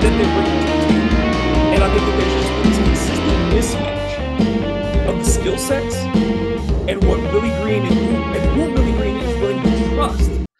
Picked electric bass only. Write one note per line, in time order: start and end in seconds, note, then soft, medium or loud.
0.02 0.38 D#2 medium
0.46 0.64 D#2 medium
0.67 0.86 D#2 medium
0.89 1.08 D#2 medium
1.12 1.30 D#2 medium
1.33 1.69 B1 medium
1.76 1.95 C2 loud
1.99 2.17 C2 medium
2.20 2.38 C2 medium
2.42 2.60 C2 medium
2.64 2.82 C2 loud
2.86 3.04 C2 medium
3.08 3.44 F1 medium
3.51 3.65 G1 medium
3.73 3.87 G1 medium
3.95 4.09 G1 medium
4.18 4.32 D2 medium
4.39 4.53 G1 medium
4.60 4.74 G1 medium
4.83 5.11 G1 medium
5.26 5.54 F#1 medium
5.71 5.85 F#1 medium
5.92 6.06 F#2 medium
6.14 6.28 F#1 medium
6.36 6.50 F#1 medium
6.58 6.86 D2 medium
7.02 7.16 D#2 medium
7.23 7.37 D#2 medium
7.45 7.60 D#2 medium
7.68 7.82 A#2 medium
7.89 8.04 D#2 medium
8.10 8.25 D#2 medium
8.32 8.61 D#2 medium
8.77 9.05 C2 medium
9.21 9.35 C2 medium
9.43 9.57 C3 medium
9.64 9.79 C2 medium
9.86 10.01 C2 medium
10.09 10.37 C2 medium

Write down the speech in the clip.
that they're bringing to the table. And I think that there's just been this consistent mismatch of the skill sets and what Willie Green is, who and who Willie Green is willing to trust.